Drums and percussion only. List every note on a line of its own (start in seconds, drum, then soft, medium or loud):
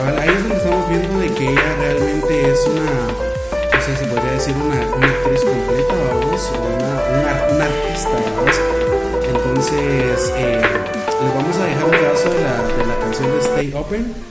0.18 kick medium
0.28 snare loud
0.28 clap loud
0.72 closed hi-hat medium
1.04 closed hi-hat loud
1.36 closed hi-hat medium
1.58 snare loud
1.58 clap loud
1.58 closed hi-hat medium
1.90 closed hi-hat medium
2.34 closed hi-hat medium
2.44 closed hi-hat medium
2.77 closed hi-hat loud
2.87 closed hi-hat medium
3.09 closed hi-hat medium
3.63 closed hi-hat medium
3.73 snare loud
3.73 clap loud
3.85 closed hi-hat soft
3.95 closed hi-hat medium
4.17 closed hi-hat medium
4.49 closed hi-hat loud
4.82 closed hi-hat medium
5.03 snare loud
5.03 clap loud
5.03 closed hi-hat medium
5.36 closed hi-hat medium
5.79 closed hi-hat medium
5.90 closed hi-hat medium
6.22 closed hi-hat loud
6.33 closed hi-hat medium
6.54 closed hi-hat medium
7.62 closed hi-hat medium
7.62 crash loud
7.95 closed hi-hat loud
8.27 closed hi-hat medium
8.48 snare loud
8.48 clap loud
8.48 closed hi-hat medium
8.81 closed hi-hat medium
9.24 closed hi-hat medium
9.35 closed hi-hat medium
9.67 closed hi-hat loud
9.78 closed hi-hat medium
10.00 closed hi-hat medium
10.54 closed hi-hat medium
10.64 snare loud
10.64 clap loud
10.75 cross-stick loud
10.75 closed hi-hat soft
10.86 closed hi-hat medium
11.08 closed hi-hat medium
11.40 closed hi-hat loud
11.72 closed hi-hat medium
11.94 snare loud
11.94 clap loud
11.94 closed hi-hat medium
12.26 kick medium
12.26 closed hi-hat medium
12.69 closed hi-hat medium
12.80 closed hi-hat medium
13.13 closed hi-hat loud
13.23 closed hi-hat medium
13.45 closed hi-hat medium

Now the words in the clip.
Ahí es donde estamos viendo de que ella realmente es una, no sé, se podría decir una, una actriz completa, vos, o una, un, ar- un artista, vos. Entonces, eh, les vamos a dejar un pedazo de la, de la canción de Stay Open